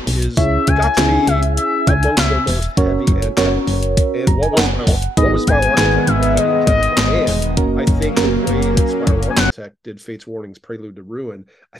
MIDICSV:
0, 0, Header, 1, 6, 480
1, 0, Start_track
1, 0, Tempo, 600000
1, 298, Time_signature, 4, 2, 24, 8
1, 7603, End_track
2, 0, Start_track
2, 0, Title_t, "Analog synth lead"
2, 0, Program_c, 0, 81
2, 298, Note_on_c, 0, 76, 107
2, 541, Note_on_c, 0, 80, 124
2, 553, Note_off_c, 0, 76, 0
2, 1020, Note_off_c, 0, 80, 0
2, 1023, Note_on_c, 0, 76, 87
2, 1130, Note_off_c, 0, 76, 0
2, 1262, Note_on_c, 0, 76, 99
2, 1503, Note_on_c, 0, 80, 102
2, 1515, Note_off_c, 0, 76, 0
2, 1737, Note_off_c, 0, 80, 0
2, 1741, Note_on_c, 0, 76, 84
2, 2075, Note_off_c, 0, 76, 0
2, 4139, Note_on_c, 0, 75, 106
2, 4247, Note_off_c, 0, 75, 0
2, 4381, Note_on_c, 0, 80, 123
2, 4860, Note_on_c, 0, 76, 100
2, 4872, Note_off_c, 0, 80, 0
2, 5100, Note_on_c, 0, 75, 99
2, 5112, Note_off_c, 0, 76, 0
2, 5334, Note_off_c, 0, 75, 0
2, 5339, Note_on_c, 0, 75, 86
2, 5787, Note_off_c, 0, 75, 0
2, 7442, Note_on_c, 0, 80, 77
2, 7497, Note_on_c, 0, 78, 109
2, 7509, Note_off_c, 0, 80, 0
2, 7603, Note_off_c, 0, 78, 0
2, 7603, End_track
3, 0, Start_track
3, 0, Title_t, "FM electric piano"
3, 0, Program_c, 1, 5
3, 300, Note_on_c, 1, 61, 77
3, 300, Note_on_c, 1, 64, 70
3, 300, Note_on_c, 1, 68, 68
3, 300, Note_on_c, 1, 73, 84
3, 671, Note_off_c, 1, 64, 0
3, 671, Note_off_c, 1, 68, 0
3, 671, Note_off_c, 1, 73, 0
3, 672, Note_off_c, 1, 61, 0
3, 780, Note_on_c, 1, 64, 70
3, 780, Note_on_c, 1, 76, 85
3, 781, Note_on_c, 1, 61, 78
3, 781, Note_on_c, 1, 68, 72
3, 1523, Note_off_c, 1, 76, 0
3, 1524, Note_off_c, 1, 61, 0
3, 1524, Note_off_c, 1, 64, 0
3, 1524, Note_off_c, 1, 68, 0
3, 2219, Note_on_c, 1, 61, 87
3, 2220, Note_on_c, 1, 66, 85
3, 2220, Note_on_c, 1, 73, 101
3, 2221, Note_on_c, 1, 70, 83
3, 2591, Note_off_c, 1, 61, 0
3, 2591, Note_off_c, 1, 73, 0
3, 2592, Note_off_c, 1, 66, 0
3, 2592, Note_off_c, 1, 70, 0
3, 2699, Note_on_c, 1, 61, 93
3, 2699, Note_on_c, 1, 66, 86
3, 2699, Note_on_c, 1, 73, 102
3, 2700, Note_on_c, 1, 70, 86
3, 3420, Note_on_c, 1, 82, 75
3, 3443, Note_off_c, 1, 61, 0
3, 3443, Note_off_c, 1, 66, 0
3, 3443, Note_off_c, 1, 70, 0
3, 3443, Note_off_c, 1, 73, 0
3, 3531, Note_off_c, 1, 82, 0
3, 3540, Note_on_c, 1, 80, 74
3, 3651, Note_off_c, 1, 80, 0
3, 3660, Note_on_c, 1, 78, 76
3, 4107, Note_off_c, 1, 78, 0
3, 4139, Note_on_c, 1, 59, 78
3, 4139, Note_on_c, 1, 63, 72
3, 4139, Note_on_c, 1, 68, 72
3, 4139, Note_on_c, 1, 71, 84
3, 4511, Note_off_c, 1, 59, 0
3, 4511, Note_off_c, 1, 63, 0
3, 4511, Note_off_c, 1, 68, 0
3, 4511, Note_off_c, 1, 71, 0
3, 4619, Note_on_c, 1, 51, 72
3, 4619, Note_on_c, 1, 59, 80
3, 4619, Note_on_c, 1, 68, 71
3, 4619, Note_on_c, 1, 71, 87
3, 5363, Note_off_c, 1, 51, 0
3, 5363, Note_off_c, 1, 59, 0
3, 5363, Note_off_c, 1, 68, 0
3, 5363, Note_off_c, 1, 71, 0
3, 6058, Note_on_c, 1, 58, 92
3, 6058, Note_on_c, 1, 61, 82
3, 6058, Note_on_c, 1, 66, 82
3, 6058, Note_on_c, 1, 70, 98
3, 6430, Note_off_c, 1, 58, 0
3, 6430, Note_off_c, 1, 61, 0
3, 6430, Note_off_c, 1, 66, 0
3, 6430, Note_off_c, 1, 70, 0
3, 6538, Note_on_c, 1, 58, 96
3, 6538, Note_on_c, 1, 61, 83
3, 6538, Note_on_c, 1, 66, 86
3, 6538, Note_on_c, 1, 70, 104
3, 7282, Note_off_c, 1, 58, 0
3, 7282, Note_off_c, 1, 61, 0
3, 7282, Note_off_c, 1, 66, 0
3, 7282, Note_off_c, 1, 70, 0
3, 7603, End_track
4, 0, Start_track
4, 0, Title_t, "Analog synth pad"
4, 0, Program_c, 2, 89
4, 4138, Note_on_c, 2, 56, 82
4, 4139, Note_on_c, 2, 51, 85
4, 4139, Note_on_c, 2, 59, 97
4, 6039, Note_off_c, 2, 56, 0
4, 6040, Note_off_c, 2, 51, 0
4, 6040, Note_off_c, 2, 59, 0
4, 6059, Note_on_c, 2, 61, 93
4, 6060, Note_on_c, 2, 54, 85
4, 6060, Note_on_c, 2, 58, 82
4, 7603, Note_off_c, 2, 54, 0
4, 7603, Note_off_c, 2, 58, 0
4, 7603, Note_off_c, 2, 61, 0
4, 7603, End_track
5, 0, Start_track
5, 0, Title_t, "FM bass"
5, 0, Program_c, 3, 39
5, 58, Note_on_c, 3, 35, 89
5, 226, Note_off_c, 3, 35, 0
5, 298, Note_on_c, 3, 37, 120
5, 466, Note_off_c, 3, 37, 0
5, 542, Note_on_c, 3, 37, 104
5, 709, Note_off_c, 3, 37, 0
5, 779, Note_on_c, 3, 37, 102
5, 947, Note_off_c, 3, 37, 0
5, 1019, Note_on_c, 3, 37, 102
5, 1271, Note_off_c, 3, 37, 0
5, 1499, Note_on_c, 3, 37, 105
5, 1667, Note_off_c, 3, 37, 0
5, 1738, Note_on_c, 3, 37, 96
5, 1906, Note_off_c, 3, 37, 0
5, 1978, Note_on_c, 3, 28, 92
5, 2147, Note_off_c, 3, 28, 0
5, 2219, Note_on_c, 3, 30, 103
5, 2387, Note_off_c, 3, 30, 0
5, 2462, Note_on_c, 3, 30, 104
5, 2629, Note_off_c, 3, 30, 0
5, 2699, Note_on_c, 3, 30, 104
5, 2867, Note_off_c, 3, 30, 0
5, 2939, Note_on_c, 3, 30, 104
5, 3191, Note_off_c, 3, 30, 0
5, 3419, Note_on_c, 3, 30, 110
5, 3587, Note_off_c, 3, 30, 0
5, 3659, Note_on_c, 3, 30, 106
5, 3827, Note_off_c, 3, 30, 0
5, 3896, Note_on_c, 3, 30, 94
5, 4065, Note_off_c, 3, 30, 0
5, 4138, Note_on_c, 3, 32, 105
5, 4306, Note_off_c, 3, 32, 0
5, 4381, Note_on_c, 3, 32, 97
5, 4548, Note_off_c, 3, 32, 0
5, 4619, Note_on_c, 3, 32, 116
5, 4787, Note_off_c, 3, 32, 0
5, 4858, Note_on_c, 3, 32, 113
5, 5110, Note_off_c, 3, 32, 0
5, 5339, Note_on_c, 3, 32, 104
5, 5507, Note_off_c, 3, 32, 0
5, 5576, Note_on_c, 3, 32, 113
5, 5745, Note_off_c, 3, 32, 0
5, 5818, Note_on_c, 3, 28, 84
5, 6058, Note_on_c, 3, 30, 119
5, 6070, Note_off_c, 3, 28, 0
5, 6226, Note_off_c, 3, 30, 0
5, 6301, Note_on_c, 3, 30, 102
5, 6468, Note_off_c, 3, 30, 0
5, 6538, Note_on_c, 3, 30, 111
5, 6706, Note_off_c, 3, 30, 0
5, 6778, Note_on_c, 3, 30, 101
5, 7030, Note_off_c, 3, 30, 0
5, 7257, Note_on_c, 3, 30, 111
5, 7426, Note_off_c, 3, 30, 0
5, 7497, Note_on_c, 3, 30, 104
5, 7603, Note_off_c, 3, 30, 0
5, 7603, End_track
6, 0, Start_track
6, 0, Title_t, "Drums"
6, 58, Note_on_c, 9, 46, 88
6, 138, Note_off_c, 9, 46, 0
6, 178, Note_on_c, 9, 42, 60
6, 258, Note_off_c, 9, 42, 0
6, 298, Note_on_c, 9, 36, 110
6, 298, Note_on_c, 9, 42, 89
6, 378, Note_off_c, 9, 36, 0
6, 378, Note_off_c, 9, 42, 0
6, 537, Note_on_c, 9, 42, 76
6, 541, Note_on_c, 9, 36, 86
6, 617, Note_off_c, 9, 42, 0
6, 621, Note_off_c, 9, 36, 0
6, 659, Note_on_c, 9, 42, 61
6, 739, Note_off_c, 9, 42, 0
6, 780, Note_on_c, 9, 38, 106
6, 780, Note_on_c, 9, 39, 88
6, 781, Note_on_c, 9, 42, 75
6, 860, Note_off_c, 9, 38, 0
6, 860, Note_off_c, 9, 39, 0
6, 861, Note_off_c, 9, 42, 0
6, 1019, Note_on_c, 9, 42, 74
6, 1099, Note_off_c, 9, 42, 0
6, 1141, Note_on_c, 9, 42, 57
6, 1221, Note_off_c, 9, 42, 0
6, 1259, Note_on_c, 9, 42, 89
6, 1339, Note_off_c, 9, 42, 0
6, 1498, Note_on_c, 9, 42, 79
6, 1499, Note_on_c, 9, 36, 99
6, 1578, Note_off_c, 9, 42, 0
6, 1579, Note_off_c, 9, 36, 0
6, 1622, Note_on_c, 9, 42, 53
6, 1702, Note_off_c, 9, 42, 0
6, 1741, Note_on_c, 9, 38, 121
6, 1741, Note_on_c, 9, 39, 98
6, 1741, Note_on_c, 9, 42, 80
6, 1821, Note_off_c, 9, 38, 0
6, 1821, Note_off_c, 9, 39, 0
6, 1821, Note_off_c, 9, 42, 0
6, 1978, Note_on_c, 9, 46, 87
6, 2058, Note_off_c, 9, 46, 0
6, 2099, Note_on_c, 9, 42, 58
6, 2179, Note_off_c, 9, 42, 0
6, 2218, Note_on_c, 9, 36, 115
6, 2219, Note_on_c, 9, 42, 90
6, 2298, Note_off_c, 9, 36, 0
6, 2299, Note_off_c, 9, 42, 0
6, 2458, Note_on_c, 9, 42, 81
6, 2461, Note_on_c, 9, 36, 90
6, 2538, Note_off_c, 9, 42, 0
6, 2541, Note_off_c, 9, 36, 0
6, 2579, Note_on_c, 9, 42, 61
6, 2659, Note_off_c, 9, 42, 0
6, 2700, Note_on_c, 9, 38, 104
6, 2700, Note_on_c, 9, 39, 88
6, 2700, Note_on_c, 9, 42, 77
6, 2780, Note_off_c, 9, 38, 0
6, 2780, Note_off_c, 9, 39, 0
6, 2780, Note_off_c, 9, 42, 0
6, 2939, Note_on_c, 9, 46, 55
6, 3019, Note_off_c, 9, 46, 0
6, 3060, Note_on_c, 9, 42, 58
6, 3140, Note_off_c, 9, 42, 0
6, 3178, Note_on_c, 9, 36, 102
6, 3179, Note_on_c, 9, 42, 88
6, 3258, Note_off_c, 9, 36, 0
6, 3259, Note_off_c, 9, 42, 0
6, 3418, Note_on_c, 9, 36, 101
6, 3418, Note_on_c, 9, 42, 79
6, 3498, Note_off_c, 9, 36, 0
6, 3498, Note_off_c, 9, 42, 0
6, 3542, Note_on_c, 9, 42, 54
6, 3622, Note_off_c, 9, 42, 0
6, 3660, Note_on_c, 9, 42, 80
6, 3661, Note_on_c, 9, 38, 116
6, 3661, Note_on_c, 9, 39, 97
6, 3740, Note_off_c, 9, 42, 0
6, 3741, Note_off_c, 9, 38, 0
6, 3741, Note_off_c, 9, 39, 0
6, 3896, Note_on_c, 9, 36, 102
6, 3898, Note_on_c, 9, 46, 89
6, 3976, Note_off_c, 9, 36, 0
6, 3978, Note_off_c, 9, 46, 0
6, 4019, Note_on_c, 9, 42, 59
6, 4099, Note_off_c, 9, 42, 0
6, 4138, Note_on_c, 9, 36, 109
6, 4138, Note_on_c, 9, 42, 89
6, 4218, Note_off_c, 9, 36, 0
6, 4218, Note_off_c, 9, 42, 0
6, 4378, Note_on_c, 9, 42, 76
6, 4381, Note_on_c, 9, 36, 83
6, 4458, Note_off_c, 9, 42, 0
6, 4461, Note_off_c, 9, 36, 0
6, 4500, Note_on_c, 9, 42, 60
6, 4580, Note_off_c, 9, 42, 0
6, 4620, Note_on_c, 9, 38, 108
6, 4620, Note_on_c, 9, 39, 88
6, 4621, Note_on_c, 9, 42, 75
6, 4700, Note_off_c, 9, 38, 0
6, 4700, Note_off_c, 9, 39, 0
6, 4701, Note_off_c, 9, 42, 0
6, 4859, Note_on_c, 9, 42, 76
6, 4939, Note_off_c, 9, 42, 0
6, 4981, Note_on_c, 9, 42, 59
6, 5061, Note_off_c, 9, 42, 0
6, 5099, Note_on_c, 9, 42, 92
6, 5179, Note_off_c, 9, 42, 0
6, 5338, Note_on_c, 9, 36, 101
6, 5338, Note_on_c, 9, 42, 83
6, 5418, Note_off_c, 9, 36, 0
6, 5418, Note_off_c, 9, 42, 0
6, 5462, Note_on_c, 9, 42, 54
6, 5542, Note_off_c, 9, 42, 0
6, 5579, Note_on_c, 9, 42, 83
6, 5580, Note_on_c, 9, 38, 117
6, 5580, Note_on_c, 9, 39, 96
6, 5659, Note_off_c, 9, 42, 0
6, 5660, Note_off_c, 9, 38, 0
6, 5660, Note_off_c, 9, 39, 0
6, 5818, Note_on_c, 9, 46, 86
6, 5898, Note_off_c, 9, 46, 0
6, 5938, Note_on_c, 9, 42, 61
6, 6018, Note_off_c, 9, 42, 0
6, 6057, Note_on_c, 9, 42, 87
6, 6058, Note_on_c, 9, 36, 112
6, 6137, Note_off_c, 9, 42, 0
6, 6138, Note_off_c, 9, 36, 0
6, 6297, Note_on_c, 9, 42, 81
6, 6301, Note_on_c, 9, 36, 89
6, 6377, Note_off_c, 9, 42, 0
6, 6381, Note_off_c, 9, 36, 0
6, 6419, Note_on_c, 9, 42, 62
6, 6499, Note_off_c, 9, 42, 0
6, 6538, Note_on_c, 9, 38, 112
6, 6538, Note_on_c, 9, 39, 90
6, 6539, Note_on_c, 9, 42, 78
6, 6618, Note_off_c, 9, 38, 0
6, 6618, Note_off_c, 9, 39, 0
6, 6619, Note_off_c, 9, 42, 0
6, 6778, Note_on_c, 9, 42, 76
6, 6858, Note_off_c, 9, 42, 0
6, 6900, Note_on_c, 9, 42, 58
6, 6980, Note_off_c, 9, 42, 0
6, 7018, Note_on_c, 9, 36, 103
6, 7018, Note_on_c, 9, 42, 91
6, 7098, Note_off_c, 9, 36, 0
6, 7098, Note_off_c, 9, 42, 0
6, 7256, Note_on_c, 9, 42, 79
6, 7258, Note_on_c, 9, 36, 101
6, 7336, Note_off_c, 9, 42, 0
6, 7338, Note_off_c, 9, 36, 0
6, 7380, Note_on_c, 9, 42, 53
6, 7460, Note_off_c, 9, 42, 0
6, 7497, Note_on_c, 9, 42, 82
6, 7498, Note_on_c, 9, 38, 118
6, 7498, Note_on_c, 9, 39, 95
6, 7577, Note_off_c, 9, 42, 0
6, 7578, Note_off_c, 9, 38, 0
6, 7578, Note_off_c, 9, 39, 0
6, 7603, End_track
0, 0, End_of_file